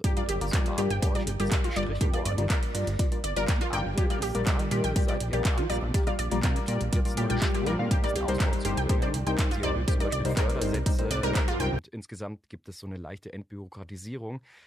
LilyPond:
<<
  \new Staff \with { instrumentName = "Synth pluck" } { \time 4/4 \key g \minor \tempo 4 = 122 g'16 d''16 g'16 r8. g'16 g''16 g'16 d''16 r16 g'16 r16 f'16 d''16 r16 | g'16 d''16 d''16 r16 bes'16 r4 r16 d''16 bes'16 bes'16 f'16 g''16 r16 | g'16 d''16 g'16 r8. g'16 g''16 g'16 d''16 r16 g'16 r16 f'16 d''16 r16 | g'16 d''16 d''16 r16 bes'16 r4 r16 g'16 g''16 g16 g'16 bes'16 r16 |
g'16 d''16 g'16 r8. g'16 g''16 g'16 d''16 r16 g''16 r16 f'16 d''16 r16 | g'16 d''16 d''16 r16 bes'16 r4 r16 d''16 bes'16 bes'16 f'16 g''16 r16 | }
  \new Staff \with { instrumentName = "Analog polysynth" } { \time 4/4 \key g \minor <g f' bes' d''>16 <g f' bes' f''>16 r16 <g f' bes' d''>16 <g f' bes' d''>8 <g f' bes' d''>16 r16 <g f' bes' d''>16 <g f' bes' d''>16 r16 <g f' bes' d''>16 g16 r16 <g f' bes' d''>16 r16 | <g f' bes' d''>16 <g f' bes' f''>16 r16 <g f' bes' d''>16 <g f' bes' d''>8 <g f' bes' d''>16 r16 <g f' bes' d''>16 <g f' bes' d''>16 r16 <g f' bes' d''>16 <g f'>16 r16 <g f' bes' d''>16 r16 | <g f' bes' d''>16 <g f' bes' f''>16 r16 <g f' bes' d''>16 <g f' bes' d''>8 <g f' bes' d''>16 r16 <g f' bes' d''>16 <g f' bes' d''>16 r16 <g f' bes' d''>16 <g bes' d''>16 r16 <g f' bes' d''>16 r16 | <g f' bes' d''>16 <g f' bes' f''>16 r16 <g f' bes' d''>16 <g f' bes' d''>8 <g f' bes' d''>16 r16 <g f' bes' d''>16 <g f' bes' d''>16 <g f' bes' d''>16 <g f' bes' d''>16 <g d''>16 <g f' bes' d''>16 <g f' bes' d''>16 <g f' bes' f''>16 |
<g ees' bes' c''>16 <g ees' bes' d''>16 r16 <g ees' bes' c''>16 <g ees' bes' c''>8 <g ees' bes' c''>16 r16 <g ees' bes' c''>16 <g ees' bes' c''>16 r16 <g ees' bes' c''>16 r8 <g ees' bes' c''>16 r16 | <g ees' bes' c''>16 <g ees' bes' d''>16 r16 <g ees' bes' c''>16 <g ees' bes' c''>8 <g ees' bes' c''>16 r16 <g ees' bes' c''>16 <g ees' bes' c''>16 r16 <g ees' bes' c''>16 r8 <g ees' bes' c''>16 r16 | }
  \new Staff \with { instrumentName = "Analog synth bass" } { \clef bass \time 4/4 \key g \minor r8 g,,16 g,,16 r8 g,16 g,,16 r8 g,,16 g,,16 r8 g,,16 g,,16 | r8 g,,16 g,,16 r8 g,16 g,,16 r8 g,,16 g,,16 r8 g,,16 g,,16 | r8 bes,,16 bes,,16 r8 bes,16 bes,,16 r8 bes,,16 bes,,16 r8 bes,,16 bes,,16 | r8 bes,,16 bes,,16 r8 bes,16 bes,,16 r8 bes,16 bes,,16 r8 bes,,16 bes,16 |
r8 c,16 c,16 r8 g,,16 c,16 r8 c,16 c,16 r8 c,16 c,16 | r8 c,16 c,16 r8 g,,16 c,16 r8 c,16 c,16 r8 c,16 c,16 | }
  \new DrumStaff \with { instrumentName = "Drums" } \drummode { \time 4/4 <hh bd>16 hh16 hh16 hh16 <hc hh bd>16 hh16 hh16 hh16 <hh bd>16 hh16 hh16 hh16 <hc hh bd>16 hh16 hh8 | <hh bd>16 hh16 hh16 hh16 <hc hh bd>16 hh16 hh16 hh16 <hh bd>16 hh16 hh16 hh16 <hc hh bd>16 hh16 hh8 | <hh bd>16 hh16 hh16 hh16 <hc hh bd>16 hh16 hh16 hh16 <hh bd>16 hh16 hh16 hh16 <hc hh bd>16 hh16 hh8 | <hh bd>16 hh16 hh16 hh16 <hc hh bd>16 hh16 hh16 hh16 <hh bd>16 hh16 hh16 hh16 <hc hh bd>16 hh16 hh8 |
<hh bd>16 hh16 hh16 hh16 <hc hh bd>16 hh16 hh16 hh16 <hh bd>16 hh16 hh16 hh16 <hc hh bd>16 hh16 hh8 | <hh bd>16 hh16 hh16 hh16 <hc hh bd>16 hh16 hh16 hh16 <hh bd>16 hh16 hh16 hh16 <hc hh bd>16 hh16 hh8 | }
>>